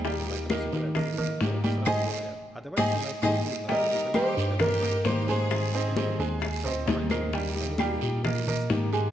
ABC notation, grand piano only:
X:1
M:4/4
L:1/8
Q:1/4=132
K:Eb
V:1 name="Grand piano"
[G,Gg]2 [B,Be]2 [B,Be] [B,Be]2 [G,Gg] | [EGA] z3 [EGA] z [EGA] z | [G,Gg]2 [G,Gg]2 [B,Be] [B,Be]2 [A,Aa]- | [A,Aa] [Cce] [Cce] [A,Aa]2 [Cce]2 [B,Be] |
[G,Gg]2 [G,Gg]2 [B,Be] [B,Be]2 [A,Aa] |]